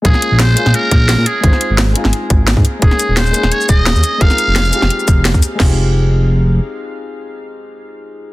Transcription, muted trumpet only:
X:1
M:4/4
L:1/8
Q:"Swing 16ths" 1/4=173
K:Fm
V:1 name="Muted trumpet"
A2 c2 B3 A- | A2 z6 | A2 c2 d e3 | f6 z2 |
z8 | z8 |]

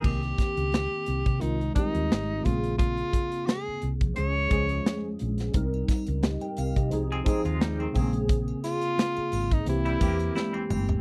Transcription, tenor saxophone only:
X:1
M:4/4
L:1/16
Q:"Swing 16ths" 1/4=87
K:Cphr
V:1 name="Tenor saxophone"
G8 E2 E4 F2 | F4 A2 z2 d6 z2 | z16 | z2 F4- F E =E6 z2 |]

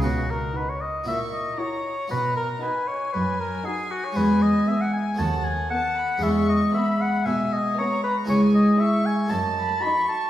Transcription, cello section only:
X:1
M:4/4
L:1/8
Q:1/4=117
K:B
V:1 name="Cello section" clef=bass
B,,2 z2 A,,2 z2 | B,,2 z2 F,,2 z2 | E,,2 z2 D,,2 z2 | E,,2 z2 B,,2 z2 |
[K:C#m] C,,2 z2 F,,2 z2 |]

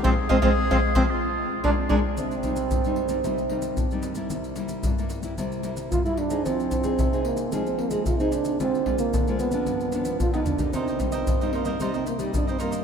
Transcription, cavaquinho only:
X:1
M:4/4
L:1/16
Q:1/4=112
K:Bbmix
V:1 name="Cavaquinho"
[cef] z [cef] [cef] z [cef] z [cef] z4 [ABd] z [ABd] z | [K:Cm] z16 | z16 | z16 |
z16 | [EBce] [Bce] z [Bce]2 [Bce] [EBce] [Bce] [EBce] [Bce] z3 [Bce] [EBce] [Bce] |]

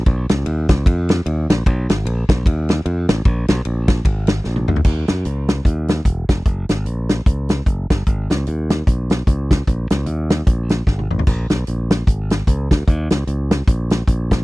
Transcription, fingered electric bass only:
X:1
M:4/4
L:1/8
Q:"Swing" 1/4=150
K:Ebm
V:1 name="Fingered electric bass" clef=bass
=B,,, ^C,, ^D,, C,, F,,2 D,, ^A,,, | C,, A,,, B,,, C,, E,,2 F,, =A,,, | B,,, C,, B,,,2 A,,,2 B,,, =D,, | E,, G,, D,,2 E,,2 _F,,, =F,,, |
G,,, A,,, B,,,2 D,,2 G,,, =G,,, | A,,, D,, E,,2 C,,2 D,,2 | B,,, D,, E,,2 B,,,2 A,,, =A,,, | B,,, C,, B,,,2 A,,,2 D,, =D,, |
E,, D,, D,,2 B,,,2 B,,,2 |]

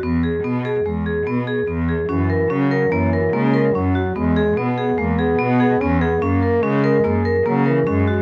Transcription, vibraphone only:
X:1
M:5/4
L:1/8
Q:1/4=145
K:Elyd
V:1 name="Vibraphone"
B, G B, G G, G B, G B, G | C A C A A, A A, A C F | B, G B, G G, G B, G B, G | C A C A A, A A, A C F |]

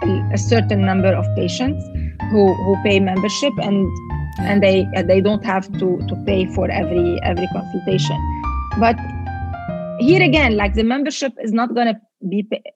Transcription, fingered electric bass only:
X:1
M:4/4
L:1/16
Q:"Swing 16ths" 1/4=110
K:Fdor
V:1 name="Fingered electric bass" clef=bass
A,,3 A,,2 A,, z A,,3 F,2 _G,, z E,, z | G,,3 G,,2 G,, z G,3 =E,2 F,, z D,, z | G,,3 G,,2 G,, z G,3 =E,2 G,, z F,, z | F,,3 F,,2 F,, z F,3 D,2 E,, z C,, z |
F,,3 F,,2 F,, z F,3 D,2 E,, z C,, z |]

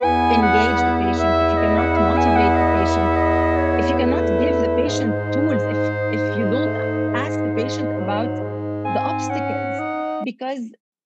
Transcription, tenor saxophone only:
X:1
M:12/8
L:1/8
Q:3/8=46
K:G#phr
V:1 name="Tenor saxophone"
B,3 B,6- B, A,2 | G,3 G, A, G, G, F, G, ^B, C D |]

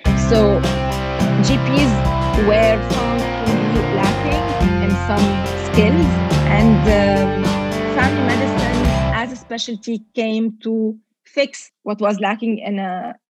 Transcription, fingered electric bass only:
X:1
M:4/4
L:1/8
Q:1/4=106
K:Cmix
V:1 name="Fingered electric bass" clef=bass
C,,4 C,2 C,,2 | B,,,4 B,,2 G,,,2 | F,,,4 F,,2 D,,2 | G,,,4 G,,2 B,,, C,, |
z8 |]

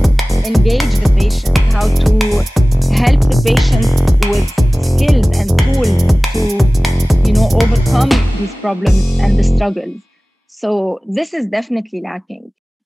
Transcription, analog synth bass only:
X:1
M:4/4
L:1/16
Q:"Swing 16ths" 1/4=119
K:Cphr
V:1 name="Analog synth bass" clef=bass
z2 F,,, z2 F,,,2 z F,,,2 z F,,,2 z F,,,2 | z2 F,,, z2 F,,,2 z F,,,2 z F,,,2 z F,,,2 | z2 F,,, z2 F,,,2 z F,,,2 z F,,,2 z F,,,2 | z2 F,,, z2 F,,,2 z F,,,2 z F,,,2 z C,, z |
F,,, z4 z F,,,6 z4 | z16 |]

